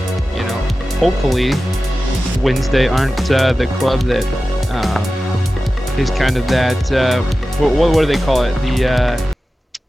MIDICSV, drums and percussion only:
0, 0, Header, 1, 2, 480
1, 0, Start_track
1, 0, Tempo, 413793
1, 812, Time_signature, 4, 2, 24, 8
1, 10822, End_track
2, 0, Start_track
2, 0, Title_t, "Drums"
2, 91, Note_on_c, 9, 42, 86
2, 207, Note_off_c, 9, 42, 0
2, 216, Note_on_c, 9, 36, 62
2, 332, Note_off_c, 9, 36, 0
2, 572, Note_on_c, 9, 37, 78
2, 572, Note_on_c, 9, 42, 80
2, 688, Note_off_c, 9, 37, 0
2, 688, Note_off_c, 9, 42, 0
2, 811, Note_on_c, 9, 36, 123
2, 927, Note_off_c, 9, 36, 0
2, 936, Note_on_c, 9, 37, 75
2, 1051, Note_on_c, 9, 42, 88
2, 1052, Note_off_c, 9, 37, 0
2, 1167, Note_off_c, 9, 42, 0
2, 1531, Note_on_c, 9, 36, 104
2, 1531, Note_on_c, 9, 46, 99
2, 1647, Note_off_c, 9, 36, 0
2, 1647, Note_off_c, 9, 46, 0
2, 1656, Note_on_c, 9, 37, 52
2, 1772, Note_off_c, 9, 37, 0
2, 1772, Note_on_c, 9, 38, 113
2, 1772, Note_on_c, 9, 39, 87
2, 1888, Note_off_c, 9, 38, 0
2, 1888, Note_off_c, 9, 39, 0
2, 2012, Note_on_c, 9, 42, 84
2, 2128, Note_off_c, 9, 42, 0
2, 2136, Note_on_c, 9, 42, 39
2, 2252, Note_off_c, 9, 42, 0
2, 2492, Note_on_c, 9, 36, 58
2, 2492, Note_on_c, 9, 38, 60
2, 2492, Note_on_c, 9, 42, 80
2, 2608, Note_off_c, 9, 36, 0
2, 2608, Note_off_c, 9, 38, 0
2, 2608, Note_off_c, 9, 42, 0
2, 2616, Note_on_c, 9, 38, 72
2, 2732, Note_off_c, 9, 38, 0
2, 2732, Note_on_c, 9, 36, 127
2, 2848, Note_off_c, 9, 36, 0
2, 2856, Note_on_c, 9, 37, 80
2, 2972, Note_off_c, 9, 37, 0
2, 2972, Note_on_c, 9, 42, 84
2, 3088, Note_off_c, 9, 42, 0
2, 3451, Note_on_c, 9, 36, 108
2, 3452, Note_on_c, 9, 46, 93
2, 3567, Note_off_c, 9, 36, 0
2, 3568, Note_off_c, 9, 46, 0
2, 3577, Note_on_c, 9, 37, 55
2, 3692, Note_on_c, 9, 38, 117
2, 3692, Note_on_c, 9, 39, 93
2, 3693, Note_off_c, 9, 37, 0
2, 3808, Note_off_c, 9, 38, 0
2, 3808, Note_off_c, 9, 39, 0
2, 3816, Note_on_c, 9, 37, 61
2, 3931, Note_on_c, 9, 42, 88
2, 3932, Note_off_c, 9, 37, 0
2, 4047, Note_off_c, 9, 42, 0
2, 4056, Note_on_c, 9, 36, 64
2, 4172, Note_off_c, 9, 36, 0
2, 4412, Note_on_c, 9, 37, 78
2, 4412, Note_on_c, 9, 42, 85
2, 4528, Note_off_c, 9, 37, 0
2, 4528, Note_off_c, 9, 42, 0
2, 4651, Note_on_c, 9, 36, 127
2, 4767, Note_off_c, 9, 36, 0
2, 4776, Note_on_c, 9, 37, 78
2, 4891, Note_on_c, 9, 42, 80
2, 4892, Note_off_c, 9, 37, 0
2, 5007, Note_off_c, 9, 42, 0
2, 5371, Note_on_c, 9, 36, 116
2, 5372, Note_on_c, 9, 46, 96
2, 5487, Note_off_c, 9, 36, 0
2, 5488, Note_off_c, 9, 46, 0
2, 5496, Note_on_c, 9, 37, 55
2, 5612, Note_off_c, 9, 37, 0
2, 5612, Note_on_c, 9, 38, 127
2, 5612, Note_on_c, 9, 39, 93
2, 5728, Note_off_c, 9, 38, 0
2, 5728, Note_off_c, 9, 39, 0
2, 5852, Note_on_c, 9, 42, 83
2, 5968, Note_off_c, 9, 42, 0
2, 6331, Note_on_c, 9, 36, 65
2, 6332, Note_on_c, 9, 42, 81
2, 6447, Note_off_c, 9, 36, 0
2, 6448, Note_off_c, 9, 42, 0
2, 6456, Note_on_c, 9, 37, 59
2, 6571, Note_on_c, 9, 36, 127
2, 6572, Note_off_c, 9, 37, 0
2, 6687, Note_off_c, 9, 36, 0
2, 6696, Note_on_c, 9, 37, 86
2, 6811, Note_on_c, 9, 42, 76
2, 6812, Note_off_c, 9, 37, 0
2, 6927, Note_off_c, 9, 42, 0
2, 7291, Note_on_c, 9, 36, 116
2, 7292, Note_on_c, 9, 46, 94
2, 7407, Note_off_c, 9, 36, 0
2, 7408, Note_off_c, 9, 46, 0
2, 7416, Note_on_c, 9, 37, 59
2, 7532, Note_off_c, 9, 37, 0
2, 7532, Note_on_c, 9, 38, 123
2, 7532, Note_on_c, 9, 39, 94
2, 7648, Note_off_c, 9, 38, 0
2, 7648, Note_off_c, 9, 39, 0
2, 7656, Note_on_c, 9, 37, 68
2, 7772, Note_off_c, 9, 37, 0
2, 7772, Note_on_c, 9, 42, 83
2, 7888, Note_off_c, 9, 42, 0
2, 7896, Note_on_c, 9, 36, 63
2, 8012, Note_off_c, 9, 36, 0
2, 8252, Note_on_c, 9, 37, 78
2, 8252, Note_on_c, 9, 42, 78
2, 8368, Note_off_c, 9, 37, 0
2, 8368, Note_off_c, 9, 42, 0
2, 8491, Note_on_c, 9, 36, 127
2, 8607, Note_off_c, 9, 36, 0
2, 8616, Note_on_c, 9, 37, 88
2, 8731, Note_on_c, 9, 42, 80
2, 8732, Note_off_c, 9, 37, 0
2, 8847, Note_off_c, 9, 42, 0
2, 9211, Note_on_c, 9, 36, 112
2, 9211, Note_on_c, 9, 46, 89
2, 9327, Note_off_c, 9, 36, 0
2, 9327, Note_off_c, 9, 46, 0
2, 9336, Note_on_c, 9, 37, 58
2, 9451, Note_on_c, 9, 38, 121
2, 9451, Note_on_c, 9, 39, 82
2, 9452, Note_off_c, 9, 37, 0
2, 9567, Note_off_c, 9, 38, 0
2, 9567, Note_off_c, 9, 39, 0
2, 9691, Note_on_c, 9, 42, 79
2, 9807, Note_off_c, 9, 42, 0
2, 10171, Note_on_c, 9, 36, 63
2, 10171, Note_on_c, 9, 42, 77
2, 10287, Note_off_c, 9, 36, 0
2, 10287, Note_off_c, 9, 42, 0
2, 10296, Note_on_c, 9, 37, 64
2, 10411, Note_on_c, 9, 36, 124
2, 10412, Note_off_c, 9, 37, 0
2, 10527, Note_off_c, 9, 36, 0
2, 10535, Note_on_c, 9, 37, 89
2, 10651, Note_off_c, 9, 37, 0
2, 10651, Note_on_c, 9, 42, 74
2, 10767, Note_off_c, 9, 42, 0
2, 10822, End_track
0, 0, End_of_file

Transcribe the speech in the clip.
you know, hopefully Wednesday aren't uh, the club that um, is kind of that, uh, what, what, what do they call it? The, uh,